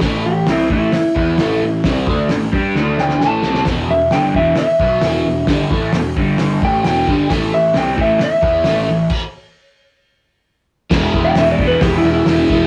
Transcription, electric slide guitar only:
\new Staff \with { instrumentName = "Electric slide guitar" } { \time 4/4 \key a \major \tempo 4 = 132 r8 g'8 e'8 e'2~ e'8~ | e'8 r2 g''8 a''4 | r8 e''8 g''8 e''8 e''2 | r2 r8 g''8 g''4 |
r8 e''8 g''8 e''8 e''2 | r1 | \key e \major \tuplet 3/2 { r4 g''8 e''8 d''8 b'8 g'8 e'8 e'8~ } e'4 | }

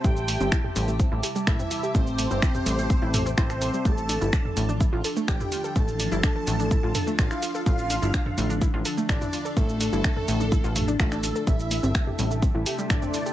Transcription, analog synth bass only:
\new Staff \with { instrumentName = "Analog synth bass" } { \clef bass \time 4/4 \key d \dorian \tempo 4 = 126 a,,8. g,,16 r8 a,,8. a,,16 r8 a,,16 r8. | a,,8. g,,16 r8 a,,8. a,,8. a,,8. r16 | a,,8. g,,16 r8 a,,8. a,,16 r8 a,,16 r8. | a,,8. g,,16 r8 a,,8. a,,16 r8 a,,16 r8. |
a,,8. g,,16 r8 a,,8. a,,16 r8 a,,16 r8. | a,,8. g,,16 r8 a,,8. a,,8. a,,8. r16 | a,,8. g,,16 r8 a,,8. a,,16 r8 a,,16 r8. | }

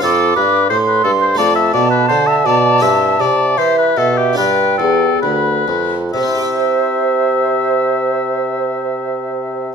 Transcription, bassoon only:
\new Staff \with { instrumentName = "Bassoon" } { \clef bass \time 4/4 \key c \major \tempo 4 = 73 f,8 g,8 a,8 g,8 f,8 b,8 d8 b,8 | g,8 c8 e8 b,8 g,8 e,8 d,8 f,8 | c1 | }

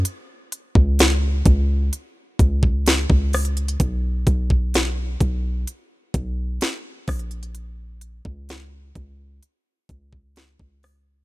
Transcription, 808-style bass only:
\new Staff \with { instrumentName = "808-style bass" } { \clef bass \time 4/4 \key bes \phrygian \tempo 4 = 64 r8. des,8. des,8 r8 des,8. des,8. | ces,8 ces,4 ces,8 r8 ces,8 r8 bes,,8~ | bes,,8. des,8. des,8 r8 des,8. des,8. | }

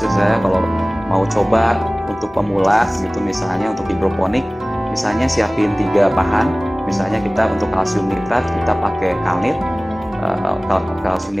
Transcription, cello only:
\new Staff \with { instrumentName = "Cello" } { \clef bass \time 9/8 \key a \dorian \tempo 4. = 79 fis8 g8 a4 a2 r8 | e4 b4 a4 g4 r8 | a4 e'4 d'4 c'4 r8 | g8 g8 a4 fis8 fis8 e4 r8 |
e4 b16 a8. g2 r8 | }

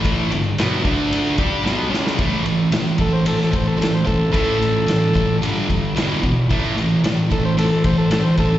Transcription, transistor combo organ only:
\new Staff \with { instrumentName = "Transistor combo organ" } { \time 4/4 \key g \lydian \tempo 4 = 112 r1 | r4. a'16 c''16 a'16 a'16 c''16 a'16 a'16 c''16 a'8 | a'2 r2 | r4. a'16 c''16 a'16 a'16 c''16 a'16 a'16 c''16 a'8 | }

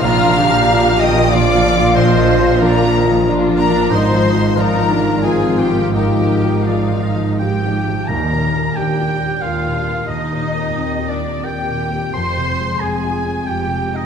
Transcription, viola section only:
\new Staff \with { instrumentName = "Viola section" } { \time 3/4 \key f \dorian \tempo 4 = 91 << { f'8 g'4. f'4~ | f'2 d'4 | ees'2 f'4 | ees'2 g'4 |
\key ees \major bes'4 g'4 f'4 | ees'4. d'8 g'4 | c''4 aes'4 g'8. ees'16 | } \\ { d'4 d'8 ees8 f'8 f'8~ | f'4 d'8 ees8 f'8 d'8 | ees'4 ees'8 d'8 c'4 | ees'2 r4 |
r2. | r2. | r2. | } >> }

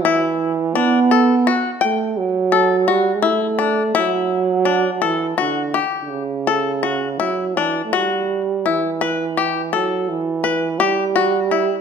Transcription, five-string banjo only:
\new Staff \with { instrumentName = "Five-string banjo" } { \time 11/8 \key d \major \tempo 4 = 84 e'4 d'8 a'8 fis'8 g''4 a'8 fis'8 e'8 d'8 | e'4 d'8 a'8 fis'8 g'4 a'8 fis'8 e'8 d'8 | fis'4 e'8 b'8 g'8 a'4 b'8 g'8 fis'8 e'8 | }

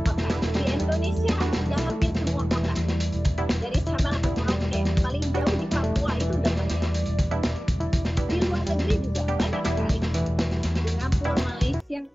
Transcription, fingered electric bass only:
\new Staff \with { instrumentName = "Fingered electric bass" } { \clef bass \time 4/4 \key e \minor \tempo 4 = 122 e,,8. e,,8. e,8. e,8. e,,8 b,,16 r16 | e,,8. e,,8. e,8. e,,8. e,,16 r16 e,,8 | e,,8. e,,8. e,8. e,,8. e,,16 r16 e,,8 | e,,8. e,,8. e,8. e,,8. e,,16 r16 e,,8 |
e,,8. e,,8. e,8. e,,8. e,,16 r16 e,,8 | e,,8. e,,8. e,8. e,,8. e,,16 r16 e,,8 | }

